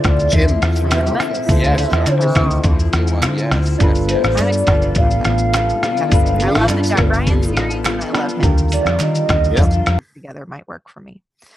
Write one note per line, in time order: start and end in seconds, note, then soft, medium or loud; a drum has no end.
0.00 0.31 D3 medium
0.00 1.44 E4 medium
0.00 1.45 F4 medium
0.00 1.46 A4 medium
0.00 1.46 C5 medium
0.00 0.34 D5 loud
0.00 closed hi-hat soft
0.00 shaker soft
0.05 0.28 D2 medium
0.05 0.33 F3 medium
0.05 0.33 C4 medium
0.05 0.34 E4 medium
0.05 kick medium
0.05 cross-stick medium
0.19 shaker medium
0.32 0.56 E2 medium
0.32 0.48 D3 medium
0.32 0.48 F3 medium
0.32 0.48 C4 medium
0.32 0.46 E4 medium
0.32 1.47 E5 loud
0.32 kick medium
0.32 closed hi-hat medium
0.32 shaker medium
0.47 0.90 F3 soft
0.47 0.91 C4 soft
0.47 0.91 E4 soft
0.47 shaker soft
0.62 1.08 E2 medium
0.62 cross-stick medium
0.62 closed hi-hat soft
0.62 shaker soft
0.76 shaker soft
0.91 1.18 D3 medium
0.91 1.19 F3 medium
0.91 1.20 C4 medium
0.91 1.21 E4 medium
0.91 cross-stick medium
0.91 clap medium
0.91 closed hi-hat medium
0.91 shaker medium
1.06 shaker soft
1.19 1.34 D3 medium
1.19 1.35 F3 medium
1.19 1.34 C4 medium
1.19 1.32 E4 medium
1.19 cross-stick medium
1.19 closed hi-hat medium
1.19 shaker soft
1.33 1.48 F3 soft
1.33 1.48 C4 soft
1.33 1.49 E4 medium
1.33 shaker soft
1.46 1.84 D2 loud
1.46 1.92 D3 medium
1.46 1.92 F3 medium
1.46 1.92 C4 medium
1.46 3.75 E4 medium
1.46 1.90 E4 medium
1.46 3.76 F4 medium
1.46 3.77 A4 medium
1.46 2.08 E5 loud
1.46 kick loud
1.46 closed hi-hat medium
1.46 shaker medium
1.52 3.78 C5 medium
1.64 shaker soft
1.78 closed hi-hat medium
1.78 shaker medium
1.91 2.04 E2 medium
1.91 2.05 F3 soft
1.91 2.06 C4 medium
1.91 2.06 E4 medium
1.91 cross-stick medium
1.91 shaker soft
2.05 2.34 D3 medium
2.05 2.30 D3 loud
2.05 2.34 F3 medium
2.05 2.35 C4 medium
2.05 2.36 E4 medium
2.05 2.65 C5 medium
2.05 clap medium
2.05 closed hi-hat medium
2.05 shaker medium
2.21 shaker medium
2.35 2.59 D2 medium
2.35 2.62 D3 medium
2.35 2.63 F3 medium
2.35 2.64 C4 medium
2.35 2.65 E4 medium
2.35 kick medium
2.35 cross-stick medium
2.35 closed hi-hat soft
2.35 shaker soft
2.51 shaker medium
2.63 2.88 E2 loud
2.63 2.79 D3 medium
2.63 2.79 F3 medium
2.63 2.78 C4 medium
2.63 2.77 E4 medium
2.63 kick medium
2.63 closed hi-hat medium
2.63 shaker medium
2.78 3.09 F3 medium
2.78 3.08 C4 medium
2.78 3.06 E4 medium
2.78 shaker soft
2.93 3.24 E2 medium
2.93 cross-stick medium
2.93 closed hi-hat soft
2.93 shaker medium
3.07 3.22 F3 soft
3.07 3.22 C4 medium
3.07 3.22 E4 medium
3.07 shaker soft
3.22 3.50 D3 medium
3.22 3.52 D3 loud
3.22 3.51 F3 medium
3.22 3.52 C4 medium
3.22 3.52 E4 loud
3.22 cross-stick loud
3.22 clap medium
3.22 closed hi-hat medium
3.22 shaker medium
3.38 shaker soft
3.51 3.74 D2 medium
3.51 3.66 D3 medium
3.51 3.66 F3 medium
3.51 3.66 C4 medium
3.51 3.65 E4 medium
3.51 cross-stick medium
3.51 closed hi-hat soft
3.51 shaker soft
3.66 3.80 F3 soft
3.66 3.81 C4 medium
3.66 3.81 E4 medium
3.66 shaker medium
3.79 4.15 G1 loud
3.79 4.24 G3 medium
3.79 4.24 B3 medium
3.79 6.07 D4 medium
3.79 6.08 F4 medium
3.79 4.25 F4 loud
3.79 6.08 A4 medium
3.79 4.23 A4 medium
3.79 kick loud
3.79 closed hi-hat medium
3.79 shaker medium
3.83 6.09 B4 medium
3.95 shaker medium
4.09 4.37 C5 medium
4.09 closed hi-hat medium
4.09 shaker medium
4.24 4.36 A1 medium
4.24 4.38 B3 soft
4.24 4.39 F4 soft
4.24 4.38 A4 medium
4.24 cross-stick medium
4.24 shaker soft
4.37 4.62 G2 medium
4.37 4.66 G3 medium
4.37 4.67 B3 medium
4.37 4.68 F4 medium
4.37 4.68 A4 medium
4.37 4.99 D5 loud
4.37 clap medium
4.37 closed hi-hat medium
4.37 shaker medium
4.52 shaker medium
4.67 4.91 G1 medium
4.67 4.95 G3 medium
4.67 4.96 B3 medium
4.67 4.97 F4 medium
4.67 4.98 A4 medium
4.67 kick medium
4.67 cross-stick medium
4.67 closed hi-hat soft
4.67 shaker soft
4.82 shaker medium
4.95 5.19 A1 medium
4.95 5.11 G3 medium
4.95 5.11 B3 medium
4.95 5.11 F4 medium
4.95 6.11 F5 loud
4.95 kick medium
4.95 closed hi-hat medium
4.95 shaker medium
4.99 5.10 A4 medium
5.11 5.54 B3 soft
5.11 5.54 F4 soft
5.11 5.54 A4 medium
5.11 shaker soft
5.24 5.71 A1 medium
5.24 cross-stick medium
5.24 closed hi-hat medium
5.24 shaker medium
5.38 shaker medium
5.53 5.82 G3 medium
5.53 5.83 B3 medium
5.53 5.84 F4 medium
5.53 5.84 A4 medium
5.53 cross-stick medium
5.53 clap medium
5.53 closed hi-hat medium
5.53 shaker medium
5.69 shaker medium
5.83 5.97 G3 medium
5.83 5.98 B3 medium
5.83 5.98 F4 medium
5.83 5.96 A4 medium
5.83 cross-stick medium
5.83 closed hi-hat soft
5.83 shaker soft
5.97 6.11 B3 soft
5.97 6.12 F4 soft
5.97 6.12 A4 medium
5.97 shaker medium
6.10 6.46 G1 loud
6.10 6.55 G3 medium
6.10 6.55 B3 medium
6.10 8.09 D4 medium
6.10 8.10 F4 medium
6.10 6.55 F4 medium
6.10 8.11 A4 medium
6.10 6.54 A4 medium
6.10 6.71 F5 loud
6.10 kick loud
6.10 closed hi-hat medium
6.10 shaker medium
6.14 8.11 B4 medium
6.26 shaker soft
6.40 closed hi-hat medium
6.40 shaker soft
6.55 6.67 A1 medium
6.55 6.69 B3 soft
6.55 6.70 F4 soft
6.55 6.70 A4 medium
6.55 cross-stick medium
6.55 shaker soft
6.68 6.93 G2 medium
6.68 6.97 G3 medium
6.68 6.98 B3 medium
6.68 6.99 F4 medium
6.68 6.99 A4 medium
6.68 7.27 D5 medium
6.68 clap medium
6.68 closed hi-hat medium
6.68 shaker medium
6.83 shaker medium
6.97 7.56 G1 medium
6.97 7.25 G3 medium
6.97 7.27 B3 medium
6.97 7.27 F4 medium
6.97 7.28 A4 medium
6.97 kick loud
6.97 cross-stick loud
6.97 closed hi-hat soft
6.97 shaker soft
7.14 shaker medium
7.27 7.41 G3 medium
7.27 7.42 B3 medium
7.27 7.41 F4 medium
7.27 7.39 A4 medium
7.27 kick medium
7.27 closed hi-hat medium
7.27 shaker medium
7.41 7.71 B3 medium
7.41 7.70 F4 medium
7.41 7.69 A4 medium
7.41 shaker soft
7.56 8.02 A1 medium
7.56 cross-stick medium
7.56 closed hi-hat soft
7.56 shaker soft
7.70 7.84 B3 soft
7.70 7.84 F4 soft
7.70 7.85 A4 medium
7.70 shaker medium
7.84 7.99 G3 medium
7.84 8.00 B3 medium
7.84 7.99 F4 medium
7.84 7.97 A4 medium
7.84 cross-stick medium
7.84 clap medium
7.84 closed hi-hat medium
7.84 shaker medium
7.98 8.13 B3 soft
7.98 8.14 F4 soft
7.98 8.13 A4 medium
7.98 shaker soft
8.12 8.28 G3 medium
8.12 8.29 B3 medium
8.12 8.42 D4 medium
8.12 8.39 F4 medium
8.12 8.28 F4 medium
8.12 8.43 A4 soft
8.12 8.27 A4 medium
8.12 8.43 B4 medium
8.12 cross-stick medium
8.12 closed hi-hat soft
8.12 shaker soft
8.28 8.43 B3 soft
8.28 8.43 F4 medium
8.28 8.43 A4 medium
8.28 shaker medium
8.39 9.99 D3 medium
8.39 8.86 D#3 medium
8.39 8.86 G3 medium
8.39 9.99 F4 medium
8.39 9.99 G4 medium
8.39 kick loud
8.43 8.78 D#2 loud
8.43 8.86 D4 loud
8.43 8.84 F4 medium
8.43 9.99 A#4 medium
8.43 closed hi-hat medium
8.43 shaker medium
8.58 shaker soft
8.72 9.03 D5 medium
8.72 closed hi-hat medium
8.72 shaker medium
8.85 8.97 F2 medium
8.85 9.00 G3 soft
8.85 9.00 D4 soft
8.85 9.00 F4 medium
8.85 cross-stick medium
8.85 shaker soft
8.99 9.27 D#3 medium
8.99 9.24 D#3 medium
8.99 9.28 G3 medium
8.99 9.29 D4 medium
8.99 9.30 F4 medium
8.99 9.61 D#5 medium
8.99 clap medium
8.99 closed hi-hat medium
8.99 shaker medium
9.15 shaker medium
9.28 9.53 D#2 medium
9.28 9.56 D#3 medium
9.28 9.57 G3 medium
9.28 9.57 D4 medium
9.28 9.58 F4 medium
9.28 kick medium
9.28 cross-stick medium
9.28 closed hi-hat soft
9.28 shaker medium
9.44 shaker medium
9.57 9.81 F2 medium
9.57 9.72 D#3 medium
9.57 9.73 G3 medium
9.57 9.72 D4 medium
9.57 9.71 F4 medium
9.57 9.99 F5 loud
9.57 kick medium
9.57 closed hi-hat medium
9.57 shaker medium
9.72 9.99 G3 soft
9.72 9.99 D4 soft
9.72 9.99 F4 medium
9.72 shaker soft
9.86 9.99 F2 medium
9.86 cross-stick medium
9.86 closed hi-hat medium
9.86 shaker soft